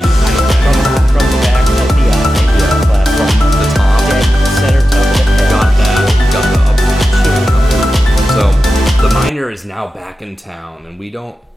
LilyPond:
<<
  \new Staff \with { instrumentName = "Grand piano" } { \time 4/4 \key c \lydian \tempo 4 = 129 e'''8. e'''8 a'''8 e'''8 r16 a'''8. e'''16 e'''8 | e'''8. e'''8 g'''8 e'''8 r16 g'''8. e'''16 e'''8 | g'''8. g'''8 g'''8 g'''8 r16 g'''8. g'''16 g'''8 | fis'''8. fis'''8 a'''8 fis'''8 r16 a'''8. fis'''16 fis'''8 |
e'''8. e'''8 a'''8 e'''8 r16 a'''8. e'''16 e'''8 | }
  \new Staff \with { instrumentName = "Supersaw synth" } { \time 4/4 \key c \lydian <a e' g' c'' e''>8. <a e' g' c'' e''>8 <a e' g' c'' a''>8 <a e' g' c'' e''>8 r16 <a e' g' c'' a''>8. <a e' g' c'' e''>16 <a e' g' c'' e''>8 | <a d' e' d'' e''>8. <a d' e' d'' e''>8 <a d' e' d'' g''>8 <a d' e' d'' e''>8 r16 <a d' e' d'' g''>8. <a d' e' d'' e''>16 <a d' e' d'' e''>8 | <b d' g' d'' g''>8. <b d' g' d'' g''>8 <b d' g' d'' g''>8 <b d' g' d'' g''>8 r16 <b d' g' d'' g''>8. <b d' g' d'' g''>16 <b d' g' d'' g''>8 | <b fis' g' e'' fis''>8. <b fis' g' e'' fis''>8 <b fis' g' e'' a''>8 <b fis' g' e'' fis''>8 r16 <b fis' g' e'' a''>8. <b fis' g' e'' fis''>16 <b fis' g' e'' fis''>8 |
<a e' g' c'' e''>8. <a e' g' c'' e''>8 <a e' g' c'' a''>8 <a e' g' c'' e''>8 r16 <a e' g' c'' a''>8. <a e' g' c'' e''>16 <a e' g' c'' e''>8 | }
  \new Staff \with { instrumentName = "Analog synth bass" } { \clef bass \time 4/4 \key c \lydian c,8. c,8 c,8 c,8. c,8. c,16 c,8 | d,8. d,8 d,8 d,8. d,8. d,16 d,8 | g,,8. g,,8 g,,8 g,,8. g,,8. g,16 g,,8 | g,,8. g,,8 g,,8 g,,8. g,,8. g,16 g,8 |
c,8. c,8 c,8 c,8. c,8. c,16 c,8 | }
  \new DrumStaff \with { instrumentName = "Drums" } \drummode { \time 4/4 <cymc hh bd cymr>8 <hho cymr>16 hh16 <hc hh bd cymr>8 <hho cymr>16 hh16 <hh bd cymr>16 hh16 <hho cymr>16 hh16 <hc hh bd cymr>16 hh16 <hho cymr>16 hh16 | <hh bd cymr>8 <hho cymr>16 hh16 <hc hh bd cymr>8 <hho cymr>16 hh16 <hh bd cymr>16 hh16 <hho cymr>16 hh16 <hc hh bd cymr>16 hh16 <hho cymr>16 hh16 | <hh bd cymr>8 <hho cymr>16 hh16 <hc hh bd cymr>8 <hho cymr>16 hh16 <hh bd cymr>16 hh16 <hho cymr>16 hh16 <hc hh bd cymr>16 hh16 <hho cymr>16 hh16 | <hh bd cymr>8 <hho cymr>16 hh16 <hc hh bd cymr>8 <hho cymr>16 hh16 <hh bd cymr>16 hh16 <hho cymr>16 hh16 <hc hh bd cymr>16 hh16 <hho cymr>16 hh16 |
<hh bd cymr>8 <hho cymr>16 hh16 <hc hh bd cymr>8 <hho cymr>16 hh16 <hh bd cymr>16 hh16 <hho cymr>16 hh16 <hc hh bd cymr>16 hh16 <hho cymr>16 hh16 | }
>>